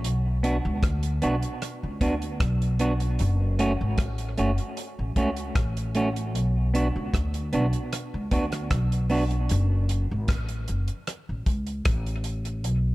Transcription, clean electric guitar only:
0.43 0.56 B3 medium
0.43 0.56 D4 medium
0.43 0.56 F#4 loud
1.22 1.34 B3 medium
1.22 1.35 D4 medium
1.22 1.35 F#4 loud
2.01 2.13 B3 medium
2.01 2.14 D4 loud
2.01 2.14 F#4 medium
2.80 2.92 B3 medium
2.80 2.93 D4 medium
2.80 2.93 F#4 medium
3.00 muted clean electric guitar stroke soft
3.59 3.71 A3 medium
3.59 3.72 C#4 medium
3.59 3.72 F#4 loud
4.38 4.50 A3 medium
4.38 4.50 C#4 medium
4.38 4.51 F#4 medium
5.17 5.29 A3 medium
5.17 5.29 C#4 medium
5.17 5.30 F#4 medium
5.95 6.08 A3 medium
5.95 6.08 C#4 medium
5.95 6.08 F#4 medium
6.74 6.86 B3 medium
6.74 6.87 D4 medium
6.74 6.87 F#4 medium
7.53 7.65 B3 medium
7.53 7.66 D4 medium
7.53 7.66 F#4 medium
8.31 8.44 B3 medium
8.31 8.44 D4 medium
8.31 8.45 F#4 medium
9.10 9.22 B3 medium
9.10 9.23 D4 loud
9.10 9.23 F#4 medium
9.31 muted clean electric guitar stroke soft

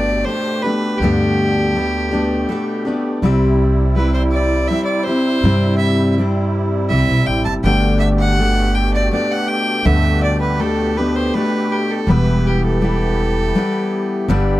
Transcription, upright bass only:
0.00 0.22 G1 medium
1.00 2.44 D2 medium
3.22 4.66 C2 medium
5.43 6.87 G2 medium
6.90 7.07 C2 medium
7.08 7.26 B1 medium
7.27 7.44 A1 medium
7.46 7.63 G1 medium
7.64 9.08 G1 medium
9.85 11.29 D2 medium
12.07 13.51 E1 medium
14.28 14.59 G1 medium

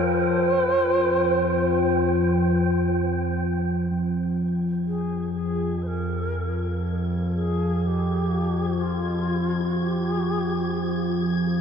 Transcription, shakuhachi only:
0.06 0.19 B4 loud
0.19 1.98 C5 loud
4.87 5.32 G#4 medium
5.34 5.84 G#4 medium
5.83 5.88 C5 medium
5.87 6.80 A#4 medium
7.33 7.82 G#4 medium
7.82 7.88 G#4 medium
7.87 8.82 G4 medium
8.80 9.78 F4 medium
9.77 11.19 G4 medium

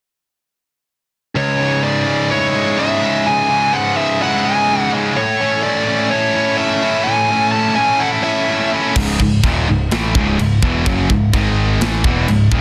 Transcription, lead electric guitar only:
1.37 1.83 C#5 medium
1.84 2.31 D5 medium
2.31 2.80 C#5 medium
2.79 3.27 E5 medium
3.26 3.75 G#5 loud
3.73 3.97 F#5 medium
3.97 4.22 E5 medium
4.22 4.46 F#5 medium
4.45 4.89 G#5 medium
5.17 5.63 C#5 medium
5.63 6.10 D5 medium
6.11 6.60 C#5 medium
6.57 7.07 E5 medium
7.04 7.49 G#5 loud
7.52 7.75 A5 loud
7.76 8.01 G#5 loud
8.00 8.06 F#5 loud
8.24 8.69 E5 medium

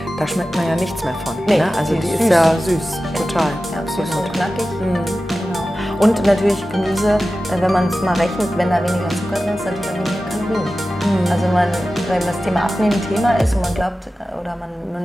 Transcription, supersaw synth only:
0.00 1.95 G2 medium
0.00 1.95 A#3 medium
0.00 1.95 G4 medium
0.00 1.95 F5 medium
1.97 5.75 G2 medium
1.97 5.75 A#3 medium
1.97 5.75 G4 medium
1.97 5.75 F5 medium
5.78 9.56 G2 medium
5.78 9.56 G3 medium
5.78 9.56 D#4 medium
5.78 9.56 G4 medium
5.78 9.56 F5 medium
9.59 13.37 G2 medium
9.59 13.37 G3 medium
9.59 13.37 D#4 medium
9.59 13.37 G4 medium
9.59 13.37 F5 medium
13.40 13.52 G2 medium
13.40 13.52 A#3 medium
13.40 13.52 G4 medium
13.40 13.52 F5 medium
13.76 13.82 G2 medium
13.76 13.82 A#3 medium
13.76 13.82 G4 medium
13.76 13.82 F5 medium

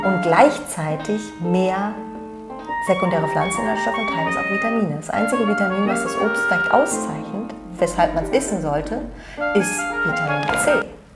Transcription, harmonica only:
0.02 0.54 F5 medium
2.68 2.85 A#5 medium
2.87 3.07 C#6 medium
3.05 3.21 A#5 medium
3.22 3.38 A#5 medium
3.40 3.59 C#6 medium
3.58 3.74 A#5 medium
3.76 3.91 A#5 medium
3.94 4.14 C#6 medium
4.13 4.30 A#5 medium
4.28 4.78 D#5 loud
5.15 5.31 F5 medium
5.33 5.51 C#5 medium
5.50 5.67 F5 medium
5.70 5.86 C#5 medium
5.87 6.03 F5 medium
6.06 6.25 C#5 medium
6.24 6.90 A#4 loud
9.41 9.56 F5 medium
9.60 9.75 G#5 medium
9.78 9.95 F5 medium
9.93 10.09 A#4 medium
10.12 10.27 F5 medium
10.28 10.35 C#5 medium
10.28 10.36 F5 medium
10.28 10.50 G#5 medium
10.48 10.63 F5 medium
10.66 10.75 D#4 medium
10.66 10.73 G4 medium
10.66 10.82 A#4 medium

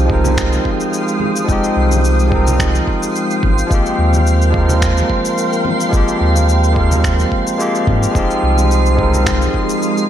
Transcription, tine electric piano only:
0.00 0.06 F3 medium
0.00 0.08 G#3 medium
0.00 0.10 C4 medium
0.00 0.12 D#4 medium
0.00 1.52 G4 medium
0.06 1.43 F3 medium
0.06 1.45 G#3 medium
0.06 1.46 C4 medium
0.12 1.47 D#4 medium
0.12 1.48 A#4 medium
1.45 2.26 F3 medium
1.45 2.28 G#3 medium
1.45 2.29 C4 medium
1.51 2.30 D#4 medium
1.51 2.31 G4 medium
2.28 3.66 F3 medium
2.28 3.67 G#3 medium
2.28 3.68 C4 medium
2.34 3.69 D#4 medium
2.34 3.70 A#4 medium
3.67 4.49 F3 medium
3.67 4.50 G#3 medium
3.67 4.51 A#3 medium
3.73 4.52 C4 medium
3.73 4.53 G4 medium
4.50 5.88 F3 medium
4.50 5.89 G#3 medium
4.50 5.90 A#3 medium
4.56 5.91 C4 medium
4.56 5.92 A#4 medium
5.89 6.71 F3 medium
5.89 6.72 G#3 medium
5.89 6.73 A#3 medium
5.95 6.74 C4 medium
5.95 6.75 G4 loud
6.72 7.55 F3 medium
6.72 7.56 G#3 medium
6.72 7.57 A#3 medium
6.78 7.58 C4 medium
6.78 7.59 A#4 medium
7.58 7.80 F3 medium
7.58 7.81 G#3 medium
7.58 7.81 A#3 medium
7.58 7.82 C4 medium
7.58 7.82 G4 medium
8.11 8.93 F3 medium
8.11 8.94 G#3 medium
8.11 8.95 C4 medium
8.17 8.96 D#4 medium
8.17 8.97 G4 medium
8.95 10.10 F3 medium
8.95 10.10 G#3 medium
8.95 10.10 C4 medium
9.01 10.10 D#4 medium
9.01 10.10 A#4 medium

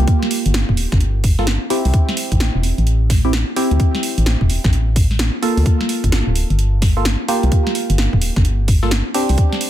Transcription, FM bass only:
0.46 0.64 G1 loud
0.69 0.87 D1 medium
0.92 1.58 G1 medium
1.85 1.92 C2 medium
2.32 2.50 A1 loud
2.55 2.73 E1 medium
2.78 3.44 A1 medium
3.71 3.78 D2 medium
4.18 4.36 A1 loud
4.41 4.59 E1 medium
4.64 5.30 A1 medium
5.57 5.64 D2 medium
6.04 6.22 G1 loud
6.27 6.45 D1 medium
6.50 7.16 G1 medium
7.43 7.50 C2 medium
7.90 8.08 G1 loud
8.13 8.31 D1 medium
8.36 9.02 G1 medium
9.30 9.36 C2 medium

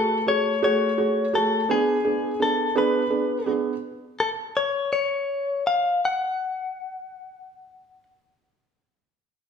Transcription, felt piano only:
0.00 0.17 A3 medium
0.00 0.17 F#4 medium
0.00 0.17 G#4 medium
0.26 0.53 A3 medium
0.26 0.53 F#4 soft
0.26 0.53 G#4 medium
0.62 0.88 A3 medium
0.62 0.88 F#4 medium
0.62 0.89 G#4 medium
0.97 1.24 A3 medium
0.97 1.24 F#4 medium
0.97 1.24 G#4 medium
1.33 1.60 A3 medium
1.33 1.60 F#4 medium
1.33 1.60 G#4 medium
1.69 1.95 B3 medium
1.69 1.95 D4 medium
1.69 1.96 G#4 medium
2.04 2.31 B3 medium
2.04 2.31 D4 medium
2.04 2.31 G#4 medium
2.40 2.66 B3 medium
2.40 2.66 D4 soft
2.40 2.66 G#4 medium
2.75 3.01 B3 medium
2.75 3.01 D4 medium
2.75 3.02 G#4 medium
3.10 3.36 B3 medium
3.10 3.37 D4 medium
3.10 3.37 G#4 medium
3.46 3.72 B3 medium
3.46 3.72 D4 medium
3.46 3.73 G#4 medium

